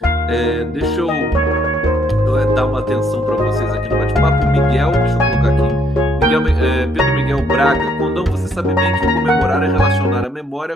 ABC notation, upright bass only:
X:1
M:4/4
L:1/16
Q:"Swing 16ths" 1/4=117
K:Db
V:1 name="Upright bass" clef=bass
E,,6 E,,4 E,,4 E,,2 | A,,,6 A,,,4 A,,,4 A,,,2 | D,,2 D,,4 B,,,3 D,,3 D,,4 | E,,2 E,,4 C,,3 E,,3 E,,4 |
G,,2 G,,4 E,,3 G,,3 =G,,4 |]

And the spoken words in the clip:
É, deixa eu, eu, é, dar uma atenção para vocês aqui no bate-papo. Miguel, deixa eu colocar aqui. Miguel, é, Pedro Miguel Braga, Condão, você sabe bem que comemorar é relacionar a memória